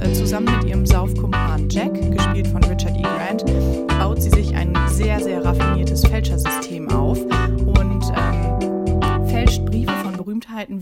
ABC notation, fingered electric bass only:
X:1
M:4/4
L:1/16
Q:"Swing 16ths" 1/4=70
K:G
V:1 name="Fingered electric bass" clef=bass
G,,, z A,,, B,,, A,,,2 G,,,2 z E,,, G,,,2 F,,,2 z2 | C,, z D,, E,, D,,2 C,,2 z _B,,, D,,2 C,,2 z2 | G,,, z A,,, B,,, A,,,2 G,,,2 z E,,, G,,,2 F,,,2 z2 |]